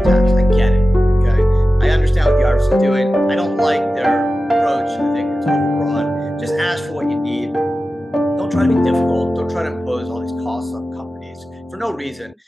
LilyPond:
<<
  \new Staff \with { instrumentName = "Felt piano" } { \time 6/8 \key f \major \tempo 4. = 41 << { c''2 r8 d''8 | c''8 d''8 f''8 g''8 f''4 | g''2 g''8 d''8 | a''2. | } \\ { fis8 a'8 fis'8 a'8 fis'8 a'8 | g8 d'8 bes'8 d'8 bes'8 d'8 | d8 d'8 bes'8 d'8 bes'8 d'8 | <f, c a f' c'' f''>2. | } >> }
  \new Staff \with { instrumentName = "Upright bass" } { \clef bass \time 6/8 \key f \major fis,,2. | r2. | r2. | r2. | }
>>